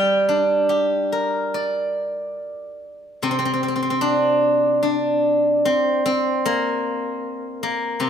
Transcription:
guzheng
Already playing: G3 F5 G5
0.29 D4
0.69 G4
1.12 A#4
1.54 D5
3.22 C3 C4
3.31 C4
3.39 C4
3.45 C4
3.54 C4
3.63 C4
3.68 C4
3.76 C4
3.83 C4
3.90 C4
4.01 D4
4.83 D4
5.65 C4
6.06 C4
6.46 A#3
7.63 A#3
8.00 C3 C4

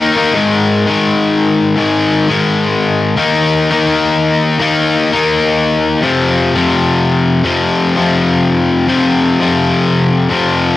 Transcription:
overdriven electric guitar
Already playing: D#3
0.00 A#3 D#4
0.16 D#3 A#3 D#4
0.34 G#2 D#3 G#3
0.86 G#2 D#3 G#3
1.76 G#2 D#3 G#3
2.28 G#2 D#3 G#3
3.17 D#3 A#3 D#4
3.71 D#3 A#3 D#4
4.59 D#3 A#3 D#4
5.12 D#3 A#3 D#4
6.02 F2 C3 F3
6.55 F2 C3 F3
7.43 F2 C3 F3
7.96 F2 C3 F3
8.88 F2 C3 F3
9.40 F2 C3 F3
10.29 F2 C3 F3

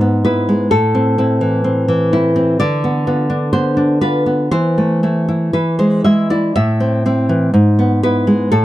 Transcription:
nylon-string guitar
Already playing: G#2 E5
0.01 B3
0.25 B3 E4 B4
0.49 G#3
0.71 A2 A4
0.95 C4
1.18 C4 E4
1.41 E3
1.64 C4
1.88 E3
2.13 C4 E4
2.36 C4
2.60 D3 D5
2.84 B3
3.07 B3 F4
3.30 D4
3.53 B3 C5
3.77 D4
4.01 B3 F4 B4
4.26 B3
4.51 E3 C5
4.78 A3
5.03 A3 E4
5.28 E4
5.53 E3 B4
5.79 G#3 C5
6.04 G#3 E4 E5
6.30 E4 D5
6.56 A2 E5
6.80 C4
7.06 C4 E4
7.29 E3
7.54 G#2
7.79 B3
8.03 B3 E4 B4
8.27 G#3
8.52 A2 A4

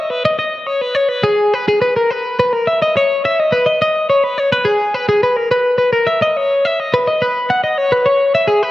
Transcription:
clean electric guitar
Already playing: D#5
0.10 B4
0.25 D#5
0.39 D#5
0.67 C#5
0.81 B4
0.95 C#5
1.09 B4
1.24 G#4
1.54 B4
1.68 G#4
1.82 B4
1.96 A#4
2.11 B4
2.39 B4
2.53 A#4
2.67 E5
2.82 D#5
2.97 C#5
3.25 E5
3.40 D#5
3.52 B4
3.66 D#5
3.82 D#5
4.10 C#5
4.24 B4
4.38 C#5
4.52 B4
4.65 G#4
4.94 B4
5.09 G#4
5.23 B4
5.37 A#4
5.51 B4
5.78 B4
5.93 A#4
6.07 E5
6.22 D#5
6.37 C#5
6.65 E5
6.80 D#5
6.94 B4
7.08 D#5
7.22 B4
7.50 F#5
7.64 D#5
7.78 C#5
7.92 B4
8.06 C#5
8.35 E5
8.48 G#4
8.63 B4

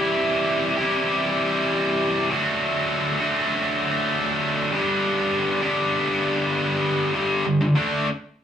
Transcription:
distorted electric guitar
Already playing: C3 E3 G3 E4 G4
0.77 E3 G3 E4 G4
0.81 C3
2.29 D3 F#3 A3 D4 F#4
3.20 D3 F#3 A3 D4 F#4
4.71 G2 D3 G3 B3 D4 G4
5.62 G2 D3 G3 B3 D4 G4
7.14 G2 D3 G3
7.45 G2 D3
7.61 G2 D3
7.75 D3 A3 D4

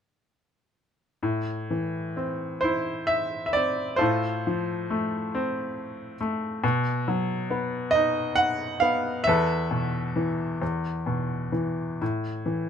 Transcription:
upright piano
1.23 A2
1.70 E3
2.17 C4
2.61 E4 C5
3.07 E5
3.46 E5
3.53 C4 D5
3.96 F4 A4 C5
4.01 A2
4.47 F3
4.90 A3
5.35 C4
6.21 A3
6.64 B2
7.08 F#3
7.50 B3
7.91 D#5
7.95 D#4
8.35 F#5
8.80 B3 F5
9.24 E2 E5
9.28 A4 B4
9.71 B2
10.16 E3
10.62 E2
11.06 B2
11.52 E3
12.01 A2
12.46 E3

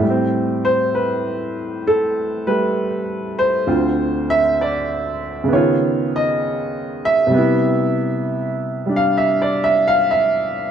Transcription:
upright piano
Already playing: E5
0.00 A2 G3
0.10 C4
0.65 C5
0.95 B4
1.87 A4
2.47 G3 A3 B4
3.39 C5
3.67 D2 D3 C4 F4
4.30 E5
4.61 D5
5.44 C#3
5.48 D#3 B3
5.53 F4 C#5
6.16 D#5
7.05 E5
7.27 C3 G3
7.34 B3 E4
8.86 G3 D4
8.96 F5
9.18 E5
9.42 D5
9.64 E5
9.88 F5
10.11 E5

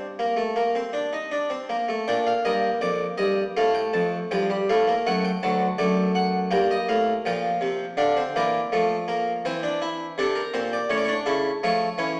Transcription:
harpsichord
Already playing: G2 A#5
0.19 A#3
0.37 A3
0.56 A#3
0.75 C4
0.93 D4
1.13 D#4
1.31 D4
1.50 C4
1.69 A#3
1.89 A3
2.08 A#2 D4 G5
2.27 F5
2.45 G2 A#3 D#5
2.81 F2 D5
3.18 G2 D#5
3.57 A2 A3 F5
3.75 G5
3.93 F2 A5
4.31 G2 F3 G5
4.50 G3
4.69 A2 A3 F5
4.88 A#3
5.07 F#2 A3 F#5
5.25 G5
5.43 D2 F#3 A5
5.78 F#2 A3 D5
6.15 F#5
6.51 G2 A#3 G5
6.71 D#5
6.89 A2 F5
7.25 A#2 F3 G5
7.61 C3
7.97 D3 D4 F5
8.17 C4
8.36 E3 A#3 D5
8.72 F3 A3
9.08 A#3
9.45 E3 C4 C5
9.63 D4
9.82 E4
10.18 C3 D4 A4
10.35 A#4
10.54 A#2 C4 C5
10.73 D5
10.90 A2 C#4 C#5
10.98 D5
11.04 D4 C#5
11.26 C#3 E4 A4
11.63 F3 A3 C#5
11.98 E3 C#4

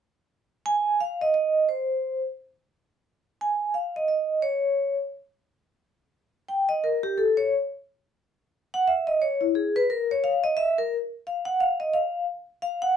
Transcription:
vibraphone
0.66 G#5
1.01 F5
1.21 D#5
1.34 D#5
1.69 C5
3.41 G#5
3.74 F5
3.96 D#5
4.08 D#5
4.42 C#5
6.49 G5
6.69 D#5
6.84 A#4
7.03 G4
7.18 A4
7.37 C#5
8.74 F#5
8.88 E5
9.07 D#5
9.22 C#5
9.41 E4
9.55 G#4
9.76 B4
9.90 A#4
10.11 C#5
10.24 F5
10.44 D#5
10.57 E5
10.78 A#4
11.27 F5
11.45 F#5
11.60 F5
11.80 D#5
11.93 F5
12.62 F5
12.82 F#5

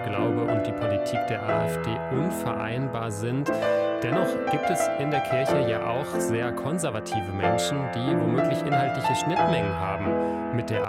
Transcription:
upright piano
Already playing: B2 B4 D5 F5
0.17 F3 B3 D4
0.48 E5
0.81 D5
1.15 F5
1.49 E2 G#4 B4 E5
2.13 G#3 B3 E4
3.46 A2 E4 C5
3.62 B4 D5
4.12 A3 B3 E5
4.16 C4
4.47 G5
4.63 F5
4.80 E5
5.14 G5
5.31 E5
5.47 F2 F4 A4 D5
6.12 F3 A3 C4
7.12 G5
7.42 F2 A4 D5 F5
8.07 E3 F3 D4
8.38 E5
8.72 F5
9.04 A5
9.36 E2 B4 E5 G#5
10.05 G#3 B3 E4
10.74 B4

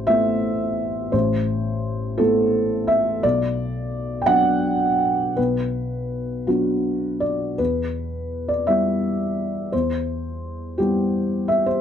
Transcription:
felt piano
Already playing: A1 C5
0.07 A3 B3 E4 E5
1.12 A1 C5
2.18 A3 B3 E4 A4
2.87 E5
3.23 B1 D5
4.22 G5
4.26 F#3 B3 D4 F#5
5.37 B1 B4
6.47 F#3 B3 D4 F#4
7.20 D5
7.58 E2 B4
8.48 D5
8.67 G3 B3 E4 E5
9.72 E2 C5
10.78 G3 B3 E4 G4
11.48 E5
11.66 C5

